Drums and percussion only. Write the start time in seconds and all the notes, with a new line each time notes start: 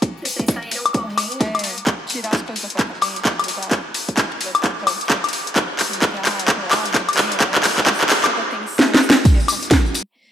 0.02 kick, closed hi-hat, ride
0.25 open hi-hat, ride
0.39 kick, closed hi-hat
0.48 kick, snare, closed hi-hat, ride
0.62 ride
0.71 open hi-hat, ride
0.85 snare, closed hi-hat, high woodblock
0.94 kick, closed hi-hat, ride
1.09 snare
1.18 snare, open hi-hat, ride, high woodblock
1.32 closed hi-hat
1.41 kick, snare, closed hi-hat, ride
1.54 snare, closed hi-hat, high woodblock
1.59 closed hi-hat
1.64 open hi-hat, ride
1.78 closed hi-hat
1.87 kick, clap, closed hi-hat, ride
2.10 open hi-hat, ride
2.24 snare, closed hi-hat
2.33 kick, snare, clap, closed hi-hat, ride
2.48 ride
2.56 open hi-hat, ride
2.70 closed hi-hat
2.79 kick, clap, closed hi-hat, ride
2.93 snare
3.02 open hi-hat, ride, high woodblock
3.16 snare, closed hi-hat
3.25 kick, snare, clap, closed hi-hat, ride
3.39 snare, closed hi-hat, high woodblock
3.44 closed hi-hat
3.48 open hi-hat, ride
3.63 closed hi-hat
3.71 kick, clap, closed hi-hat, ride
3.94 open hi-hat, ride
4.09 kick, closed hi-hat
4.17 kick, snare, clap, closed hi-hat, ride
4.32 ride
4.41 open hi-hat, ride
4.55 snare, closed hi-hat, high woodblock
4.64 kick, clap, closed hi-hat, ride
4.78 snare
4.87 snare, open hi-hat, ride, high woodblock
5.01 closed hi-hat
5.10 kick, snare, clap, closed hi-hat, ride
5.23 snare, closed hi-hat, high woodblock
5.29 closed hi-hat
5.33 open hi-hat, ride
5.47 closed hi-hat
5.56 kick, clap, closed hi-hat, ride
5.79 clap, open hi-hat, ride
5.93 snare, closed hi-hat
6.02 kick, snare, clap, closed hi-hat, ride
6.17 ride
6.25 clap, open hi-hat, ride
6.39 closed hi-hat
6.48 kick, clap, closed hi-hat, ride
6.63 snare
6.71 clap, open hi-hat, ride, high woodblock
6.86 snare, closed hi-hat
6.94 kick, snare, clap, closed hi-hat, ride
7.08 snare, closed hi-hat, high woodblock
7.13 closed hi-hat
7.17 snare, clap, open hi-hat, ride
7.32 closed hi-hat
7.40 kick, clap, closed hi-hat, ride
7.55 clap
7.64 snare, clap, open hi-hat, ride
7.71 snare, ride
7.78 kick, snare, clap, closed hi-hat, ride
7.82 snare, ride
7.87 kick, snare, clap, closed hi-hat, ride
8.01 clap, ride
8.09 snare, clap, open hi-hat, ride
8.24 snare, clap, closed hi-hat, high woodblock
8.79 snare
8.94 snare
9.10 snare
9.25 kick, closed hi-hat, crash, ride, tambourine
9.40 tambourine
9.48 open hi-hat, ride, tambourine, high woodblock
9.63 snare, closed hi-hat, tambourine
9.71 kick, snare, closed hi-hat, ride, tambourine
9.85 ride, tambourine
9.94 open hi-hat, ride, tambourine